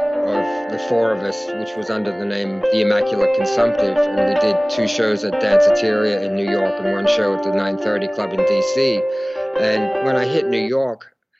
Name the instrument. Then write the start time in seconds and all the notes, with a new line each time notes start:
steel-string acoustic guitar
Already playing: F2 D3 D4
0.13 E2
0.32 D2 C4 F4 A4
0.72 C4
0.89 D2 F4
1.29 A4
1.47 D2 F4
1.86 A#4
2.05 D2 F4
2.44 C4
2.61 D2 C5
3.01 C4 G4
3.19 D2 C5
3.40 G4
3.58 D4
3.77 D2 C4
3.96 D4
4.17 C4
4.35 E2 D4
4.73 F2
4.93 G2
5.32 C4 A#4
5.49 G2 D4
5.70 F4
5.88 A#3 G4
6.07 G2
6.47 F4
6.65 G2 D4
6.85 F4
7.04 A#3 D4
7.22 G2 G3
7.80 G2 F4
8.20 A#4
8.38 G2 C5
8.96 G2
9.35 G3
9.53 G2 C5
9.76 G4
9.92 G3 G4
10.10 G2 G3